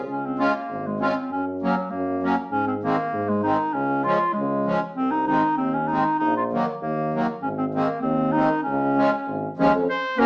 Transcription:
0.07 0.47 C#2 medium
0.07 0.27 C#4 medium
0.26 0.42 C4 medium
0.38 0.52 G#3 soft
0.38 0.88 A#3 medium
0.38 0.52 C#4 soft
0.38 0.52 F4 soft
0.69 1.09 G#1 medium
0.86 1.02 G#3 soft
1.00 1.13 G#3 soft
1.00 1.30 C4 medium
1.00 1.14 C#4 soft
1.00 1.14 F4 soft
1.30 1.69 F#2 medium
1.30 1.45 C#4 medium
1.61 1.92 F#3 medium
1.61 1.75 F#3 soft
1.61 1.75 A#3 soft
1.61 1.75 C#4 soft
1.90 2.31 F#2 medium
1.90 2.36 A#3 medium
2.22 2.35 F#3 soft
2.22 2.35 A#3 soft
2.22 2.36 C#4 soft
2.51 2.90 G#2 medium
2.51 2.65 C#4 medium
2.67 2.74 C4 medium
2.80 2.96 D#3 soft
2.80 2.96 G#3 soft
2.80 3.30 A#3 medium
2.85 2.97 C4 medium
3.13 3.52 G#2 medium
3.29 3.42 G#3 medium
3.43 3.57 D#3 soft
3.43 3.57 G#3 soft
3.43 3.57 C4 medium
3.43 3.75 D#4 medium
3.74 4.13 C#2 medium
3.74 4.05 C#4 medium
4.03 4.18 F3 soft
4.03 4.18 G#3 soft
4.03 4.19 C#4 medium
4.03 4.34 F4 medium
4.33 4.75 C#2 medium
4.33 4.80 G#3 medium
4.65 4.79 F3 soft
4.65 4.79 G#3 soft
4.65 4.80 C#4 soft
4.95 5.37 C2 medium
4.95 5.13 C4 medium
5.11 5.26 D#4 medium
5.27 5.41 D#3 medium
5.27 5.41 G#3 medium
5.27 5.42 C4 medium
5.27 5.56 D#4 medium
5.57 5.98 D#2 medium
5.57 5.75 C4 medium
5.74 5.89 C#4 medium
5.88 6.04 D#3 soft
5.88 6.04 G#3 soft
5.88 6.04 C4 medium
5.88 6.18 D#4 medium
6.19 6.60 A#1 medium
6.19 6.34 D#4 medium
6.37 6.44 F4 medium
6.52 6.65 D#3 soft
6.52 6.65 F#3 soft
6.52 6.66 A#3 medium
6.81 7.21 D#2 medium
6.81 7.24 A#3 medium
7.14 7.27 D#3 soft
7.14 7.26 F#3 soft
7.14 7.27 A#3 soft
7.41 7.81 G#1 medium
7.41 7.49 C#4 medium
7.58 7.65 C4 medium
7.73 7.87 D#3 soft
7.73 7.88 G#3 soft
7.73 8.01 A#3 medium
7.73 7.87 C4 medium
8.01 8.43 D#2 medium
8.01 8.34 C4 medium
8.32 8.49 D#3 medium
8.32 8.49 C4 soft
8.32 8.62 D#4 medium
8.37 8.49 G#3 soft
8.63 9.06 C#2 medium
8.63 9.53 C#4 medium
8.96 9.10 F3 soft
8.96 9.10 G#3 medium
8.96 9.10 C#4 medium
9.27 9.47 G#1 medium
9.57 9.72 D#2 medium
9.57 9.71 F3 medium
9.57 9.72 G#3 medium
9.57 9.72 C#4 medium
9.74 9.87 F2 medium
9.90 10.20 C5 medium
10.17 10.26 F#3 medium
10.17 10.26 A#3 medium
10.17 10.26 C#4 medium
10.17 10.26 A#4 medium

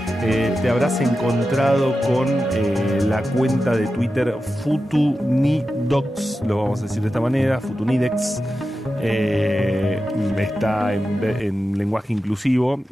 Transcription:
0.00 3.94 F#3 medium
0.00 3.94 A#3 medium
0.00 3.94 G#4 medium
0.07 0.30 F#2 medium
0.07 0.82 D#5 loud
0.07 shaker medium
0.19 low woodblock soft
0.19 shaker soft
0.32 0.55 C#4 medium
0.32 shaker medium
0.44 shaker soft
0.56 0.72 F#2 medium
0.56 low woodblock soft
0.56 shaker medium
0.68 shaker soft
0.80 0.96 F#3 medium
0.80 1.07 F5 loud
0.80 shaker medium
0.93 low woodblock soft
0.93 shaker soft
1.05 1.14 A#3 loud
1.05 1.43 D#5 loud
1.05 shaker medium
1.17 shaker soft
1.29 1.52 F#3 medium
1.29 low woodblock soft
1.29 shaker medium
1.41 1.55 B4 medium
1.41 shaker soft
1.54 1.77 A#2 medium
1.54 2.02 C#5 loud
1.54 shaker medium
1.66 low woodblock soft
1.66 shaker soft
1.78 2.01 C#4 loud
1.78 shaker soft
2.02 2.18 A#2 medium
2.02 3.69 C#5 loud
2.02 low woodblock soft
2.02 shaker medium
2.15 shaker soft
2.27 2.42 F#3 medium
2.27 shaker medium
2.39 low woodblock soft
2.39 shaker soft
2.51 2.67 F#2 medium
2.51 shaker medium
2.63 shaker soft
2.76 2.91 A#2 medium
2.76 low woodblock soft
2.76 shaker medium
2.88 shaker soft
3.00 3.23 F#2 medium
3.00 shaker medium
3.12 low woodblock soft
3.12 shaker soft
3.24 3.40 C#3 medium
3.24 shaker medium
3.37 shaker soft
3.49 3.64 A#2 medium
3.49 low woodblock soft
3.49 shaker medium
3.61 shaker soft
3.73 3.89 A#3 medium
3.73 shaker soft
3.85 low woodblock soft
3.85 shaker soft
3.97 4.21 G#2 medium
3.97 11.40 D#3 medium
3.97 11.40 B3 medium
3.97 11.40 G#4 medium
3.97 4.67 D#5 loud
4.22 4.45 D#4 medium
4.46 4.62 G#2 medium
4.71 4.86 G#3 medium
4.95 5.04 B3 medium
4.95 5.94 C#5 loud
5.20 5.43 G#3 medium
5.44 5.67 B2 medium
5.68 5.91 D#4 loud
5.93 6.08 C#3 medium
5.93 6.36 B4 loud
6.17 6.33 G#3 medium
6.34 6.43 F5 medium
6.41 6.57 G#2 medium
6.41 6.90 D#5 loud
6.66 6.81 B2 loud
6.90 7.13 G#2 medium
7.15 7.38 D#4 medium
7.39 7.55 G#2 medium
7.63 7.79 G#3 medium
7.88 7.97 B3 medium
7.88 8.57 D#5 loud
8.12 8.35 G#3 medium
8.36 8.60 B2 medium
8.61 8.84 D#4 medium
8.85 9.01 C#3 medium
8.85 9.84 C#5 loud
9.10 9.25 G#3 medium
9.34 9.50 G#2 medium
9.58 9.74 B2 loud
9.83 10.06 G#2 medium
9.83 10.31 D#5 loud
10.07 10.30 D#4 medium
10.32 10.47 G#2 medium
10.32 10.77 D#5 medium
10.56 10.72 G#3 medium
10.80 10.90 B3 loud
11.05 11.28 G#3 medium
11.29 11.40 B2 medium

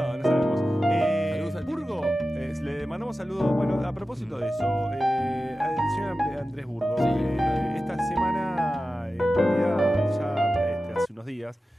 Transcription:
0.00 0.41 C3 medium
0.00 0.22 D5 medium
0.24 0.99 C3 medium
0.24 0.99 F3 medium
0.24 0.99 A#3 medium
0.24 0.99 D#4 medium
0.24 0.80 D#5 medium
0.42 1.00 G#2 medium
0.82 1.00 F5 medium
1.01 1.60 G2 medium
1.01 2.05 D#5 medium
1.61 2.19 F2 medium
2.03 3.96 D5 medium
2.20 2.78 D#2 medium
2.79 3.38 D2 medium
3.39 3.98 C2 medium
3.39 3.77 A#2 medium
3.39 3.77 D#3 medium
3.39 3.77 G#3 medium
3.39 3.77 D4 medium
3.99 4.57 A#1 medium
4.41 4.60 D#5 medium
4.59 4.97 G#1 medium
4.59 4.98 F5 medium
4.99 5.62 G5 medium
4.99 muted upright bass stroke soft
5.18 5.76 G1 medium
5.60 5.79 G#5 medium
5.76 6.35 G#1 medium
5.76 6.16 A#5 medium
6.19 6.24 G#5 medium
6.37 6.95 A#1 medium
6.81 6.97 D#5 medium
6.97 7.55 C2 medium
6.97 8.65 C3 soft
6.97 8.64 F3 medium
6.97 8.65 A#3 soft
6.97 8.65 D#4 medium
6.97 7.09 F5 medium
7.39 8.00 G5 medium
7.56 8.14 D2 medium
7.99 8.17 G#5 medium
8.15 8.73 D#2 medium
8.15 8.54 A#5 medium
8.58 8.75 G#5 medium
8.74 9.32 F2 medium
9.20 9.37 B4 medium
9.35 9.92 G2 medium
9.35 11.03 F3 medium
9.35 11.03 G#3 medium
9.35 11.03 B3 medium
9.35 11.03 D4 medium
9.35 9.79 C5 medium
9.79 9.96 D5 medium
9.94 10.52 G#2 medium
9.94 10.38 D#5 medium
10.37 10.54 F5 medium
10.54 11.06 F2 medium
10.54 10.97 D5 medium
10.96 11.06 B4 medium

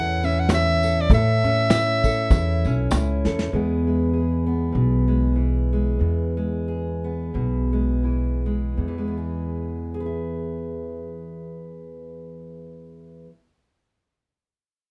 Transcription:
0.00 1.06 E2 loud
0.00 1.07 A2 medium
0.00 3.52 E3 medium
0.00 0.22 C#4 medium
0.00 0.49 E4 medium
0.00 0.82 A4 medium
0.00 0.26 F#5 loud
0.23 1.07 C#4 medium
0.23 0.41 E5 medium
0.23 tambourine soft
0.40 0.51 F#5 medium
0.49 1.71 E4 medium
0.49 snare loud
0.49 cajon slap medium
0.49 tambourine medium
0.54 1.02 E5 loud
0.83 1.07 A4 medium
0.83 tambourine medium
0.97 1.12 D5 medium
0.97 cajon slap soft
1.10 2.27 A2 loud
1.10 3.49 A2 medium
1.10 2.04 A4 medium
1.10 kick medium
1.10 cajon bass medium
1.10 cajon slap soft
1.10 tambourine soft
1.14 2.89 E5 loud
1.44 2.65 C#4 medium
1.44 cajon bass medium
1.44 cajon slap soft
1.70 2.31 E4 medium
1.70 cajon slap medium
1.70 snare loud
1.70 tambourine medium
2.04 3.25 A4 medium
2.04 kick medium
2.04 cajon slap soft
2.04 tambourine medium
2.30 2.63 E2 medium
2.30 2.92 E4 medium
2.30 kick medium
2.30 cajon bass medium
2.30 cajon slap soft
2.30 tambourine medium
2.64 2.89 B1 medium
2.64 3.50 C#4 medium
2.64 cajon slap soft
2.64 tambourine soft
2.91 3.22 C#2 medium
2.91 3.49 E4 medium
2.91 snare medium
2.91 cajon slap medium
2.91 tambourine loud
3.25 3.50 E2 medium
3.25 3.49 A4 medium
3.25 snare medium
3.39 snare medium
3.52 5.99 E2 medium
3.52 4.71 E2 medium
3.52 5.35 E3 soft
3.52 3.87 G#3 medium
3.52 4.46 B3 medium
3.52 4.13 G#4 medium
3.87 5.07 G#3 soft
4.13 6.68 G#4 soft
4.47 7.03 B3 medium
4.72 5.97 B1 medium
4.72 5.36 B2 medium
5.08 5.72 G#3 medium
5.36 8.03 E3 medium
5.73 6.36 G#3 medium
5.99 8.76 E2 medium
5.99 7.30 E2 medium
6.37 7.72 G#3 soft
6.68 8.74 G#4 soft
7.04 9.06 B3 soft
7.34 8.74 B1 medium
7.34 8.04 B2 soft
7.73 8.44 G#3 soft
8.04 8.87 E3 medium
8.46 8.97 G#3 medium
8.77 13.26 E2 medium
8.77 13.22 E2 medium
8.88 13.31 E3 soft
8.98 9.94 G#3 soft
9.08 10.00 B3 soft
9.18 9.94 G#4 soft
9.94 13.26 G#4 medium
10.00 13.29 B4 medium
10.06 13.32 E5 medium

